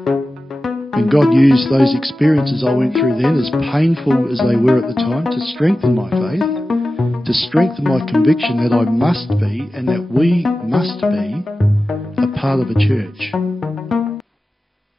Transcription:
0.07 0.23 C#3 medium
0.64 0.81 B3 medium
0.93 1.18 G#3 medium
1.22 1.46 E4 medium
1.51 1.75 B3 medium
1.80 1.96 C#4 medium
2.37 2.54 C#3 medium
2.66 2.83 G#3 medium
2.95 3.05 E4 medium
3.24 3.40 B3 medium
3.53 3.69 C#3 medium
4.10 4.27 B3 medium
4.39 4.64 G#3 medium
4.68 4.93 D#4 medium
4.97 5.21 A#3 medium
5.26 5.42 B3 medium
5.83 6.00 B2 medium
6.12 6.29 F#3 medium
6.41 6.51 D#4 medium
6.70 6.86 A#3 medium
6.99 7.15 B2 medium
7.57 7.73 A#3 medium
7.86 8.10 F#3 medium
8.14 8.39 D#4 medium
8.43 8.53 A#3 medium
8.72 8.88 B3 medium
9.01 9.25 B2 medium
9.30 9.46 G#2 medium
9.88 10.04 F#3 medium
10.16 10.41 D#3 medium
10.45 10.70 B3 medium
10.74 10.98 F#3 medium
11.03 11.19 G#3 medium
11.60 11.77 G#2 medium
11.89 12.06 D#3 medium
12.18 12.28 B3 medium
12.47 12.63 F#3 medium
12.76 12.92 G#2 medium
13.33 13.50 F#3 medium
13.62 13.87 D#3 medium
13.91 14.16 A#3 medium

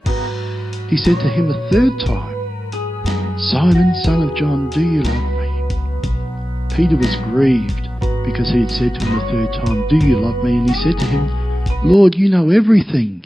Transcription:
0.04 1.03 G#2 medium
0.04 3.99 F#3 medium
0.04 0.26 G#3 medium
0.04 0.26 B3 medium
0.04 4.00 F#4 medium
0.04 0.26 F#4 medium
0.04 0.26 A#4 medium
0.04 3.99 B4 medium
0.04 4.00 B4 medium
0.04 4.00 A#5 soft
0.04 kick medium
0.04 closed hi-hat medium
0.04 crash medium
0.73 closed hi-hat soft
1.05 2.02 A#2 medium
1.05 1.26 G#3 medium
1.05 1.25 B3 medium
1.05 1.25 F#4 medium
1.05 1.25 A#4 medium
1.05 1.68 C#5 medium
1.05 snare medium
1.05 closed hi-hat medium
1.72 2.05 B4 medium
1.72 kick medium
1.72 closed hi-hat soft
2.06 3.02 G#2 medium
2.06 2.50 B4 medium
2.06 kick medium
2.06 closed hi-hat medium
2.50 2.68 A#4 medium
2.72 3.68 G#4 medium
2.72 closed hi-hat soft
3.04 4.01 F#2 medium
3.04 3.25 G#3 soft
3.04 3.25 B3 soft
3.04 3.25 F#4 soft
3.04 3.25 A#4 soft
3.04 snare medium
3.04 closed hi-hat medium
3.71 4.07 F#4 medium
3.71 kick medium
3.71 closed hi-hat medium
4.04 5.01 D#2 medium
4.04 7.98 F#3 medium
4.04 7.98 B3 medium
4.04 7.97 F#4 soft
4.04 5.08 G#4 medium
4.04 7.98 B4 medium
4.04 7.98 A#5 soft
4.04 kick medium
4.04 closed hi-hat medium
4.72 closed hi-hat medium
5.04 6.00 C#2 medium
5.04 5.24 G#3 medium
5.04 5.24 B3 medium
5.04 5.24 F#4 medium
5.04 5.24 A#4 medium
5.04 snare medium
5.04 closed hi-hat medium
5.08 6.34 B4 medium
5.70 kick medium
5.70 closed hi-hat medium
6.04 6.99 B1 medium
6.04 kick medium
6.04 closed hi-hat medium
6.70 closed hi-hat medium
7.00 7.98 A#1 medium
7.00 7.22 G#3 medium
7.00 7.21 B3 medium
7.00 7.21 F#4 medium
7.00 7.21 A#4 medium
7.00 closed hi-hat medium
7.04 snare loud
7.69 kick medium
7.69 closed hi-hat soft
8.01 8.98 G#1 medium
8.01 11.94 B3 medium
8.01 11.94 F#4 medium
8.01 11.94 B4 medium
8.01 11.94 A#5 medium
8.01 kick medium
8.01 closed hi-hat medium
8.69 snare soft
8.69 closed hi-hat soft
9.00 9.96 G1 medium
9.00 9.21 G#3 medium
9.00 9.21 B3 medium
9.00 9.20 F#4 medium
9.00 9.20 A#4 medium
9.00 snare medium
9.00 closed hi-hat medium
9.07 9.70 C#5 loud
9.66 kick medium
9.66 closed hi-hat medium
9.71 9.99 B4 medium
10.01 10.97 F#1 medium
10.01 10.68 B4 medium
10.01 kick loud
10.01 closed hi-hat medium
10.68 11.69 G#4 medium
10.68 snare soft
10.68 closed hi-hat medium
10.98 11.94 B1 medium
10.98 11.19 G#3 soft
10.98 11.19 B3 soft
10.98 11.18 F#4 soft
10.98 11.18 A#4 medium
10.98 snare loud
10.98 closed hi-hat medium
11.66 11.94 B4 medium
11.66 kick medium
11.66 closed hi-hat medium

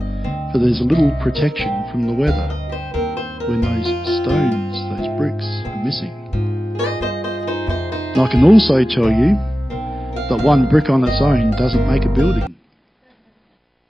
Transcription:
0.00 0.23 G1 medium
0.00 0.92 G2 medium
0.00 0.24 C4 soft
0.00 0.92 D#5 soft
0.24 0.90 D2 medium
0.24 1.38 C4 medium
0.92 1.32 C2 medium
0.92 2.27 C3 medium
0.92 2.27 D#5 soft
1.35 2.01 A#4 soft
1.35 muted upright bass stroke soft
1.59 2.25 A#1 medium
1.59 2.94 C4 medium
1.59 2.68 G4 soft
2.03 2.72 A#4 soft
2.26 2.93 D2 medium
2.26 3.62 G2 medium
2.26 2.49 F5 medium
2.50 2.72 D#5 medium
2.69 3.59 G4 soft
2.69 2.93 C5 medium
2.94 3.60 D#2 medium
2.94 3.62 C4 medium
2.94 3.16 A#4 medium
3.17 3.40 C5 medium
3.40 3.63 A#4 medium
3.62 4.28 F2 medium
3.62 6.32 F3 medium
3.62 3.84 F4 loud
3.85 4.06 F4 loud
4.05 4.30 C4 soft
4.05 4.28 F4 medium
4.29 4.96 G2 medium
4.29 4.73 C4 medium
4.29 4.50 F4 loud
4.52 5.20 F4 medium
4.73 5.64 C4 soft
4.98 5.63 G#2 loud
4.98 6.33 C3 medium
5.41 6.30 G#4 soft
5.65 6.31 A#2 medium
5.65 7.01 C4 medium
6.33 6.98 G#2 medium
6.33 9.03 F3 medium
6.75 7.42 G#4 soft
6.75 6.88 C5 medium
6.79 7.01 D#5 loud
7.00 7.66 G2 medium
7.00 7.46 F4 medium
7.00 7.08 C5 medium
7.00 7.23 D#5 medium
7.24 7.36 C5 medium
7.24 7.46 D#5 medium
7.43 8.13 G#4 soft
7.47 7.68 D#4 medium
7.47 7.69 C5 medium
7.67 8.33 F2 medium
7.67 9.00 C3 medium
7.67 7.91 D#4 medium
7.67 7.91 C5 medium
7.92 8.14 D#4 medium
7.92 8.14 C5 medium
8.15 9.04 G#4 loud
8.35 9.02 D#2 medium
8.35 9.00 F4 medium
9.03 9.69 C2 medium
9.03 10.38 C3 medium
9.03 9.70 C4 medium
9.70 10.37 B1 medium
9.70 11.05 C4 medium
9.70 10.12 A#4 medium
10.13 10.80 A#4 medium
10.13 10.38 F5 loud
10.38 10.78 A#1 loud
10.38 11.73 G2 medium
10.38 11.06 F5 loud
10.81 11.70 A#4 soft
10.81 muted upright bass stroke soft
11.06 11.71 G#1 medium
11.06 11.77 C4 medium
11.06 11.51 D#5 medium
11.52 12.18 F5 medium
11.73 12.39 G1 loud
11.73 12.47 C3 medium
11.73 12.15 A#4 medium
12.16 12.47 A#4 medium
12.16 12.47 F5 medium
12.41 12.47 A#1 medium
12.41 12.47 C4 medium
12.41 12.47 G4 medium

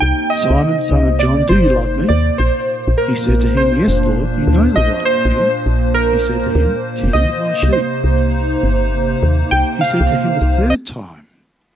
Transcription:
0.00 0.13 C2 loud
0.00 2.40 C3 medium
0.00 10.75 A#3 medium
0.00 2.40 D#4 medium
0.00 10.75 C5 medium
0.00 0.32 G5 loud
0.30 1.16 D#5 loud
0.50 0.57 C2 loud
0.91 1.43 C2 medium
1.19 1.48 D5 loud
1.49 2.03 G1 medium
1.49 2.05 C5 medium
2.08 2.31 D#2 medium
2.08 2.37 D5 medium
2.38 2.51 A#1 loud
2.38 7.15 A#2 medium
2.38 3.00 C5 medium
2.88 2.94 A#1 loud
2.98 3.54 A#4 medium
3.04 7.15 D4 medium
3.29 3.81 A#1 medium
3.57 4.13 C5 medium
3.88 4.40 F1 medium
4.47 4.68 D2 medium
4.76 4.88 A#1 loud
4.76 5.04 D#5 loud
5.05 5.62 C5 loud
5.25 5.32 A#1 loud
5.66 6.46 A#1 medium
5.94 6.80 A#4 loud
6.44 6.51 F2 medium
6.55 6.66 D2 loud
7.03 7.10 F1 medium
7.13 7.26 C2 loud
7.13 10.75 C3 medium
7.13 7.75 D#5 loud
7.54 10.75 D#4 medium
7.63 7.70 C2 loud
7.73 9.18 C5 medium
8.04 8.56 C2 medium
8.63 9.16 G1 medium
9.23 9.44 D#2 medium
9.51 9.64 C2 loud
9.51 9.65 G5 loud
9.81 10.67 F5 loud
10.00 10.07 C2 loud
10.41 10.75 C2 medium
10.70 10.75 D#5 loud

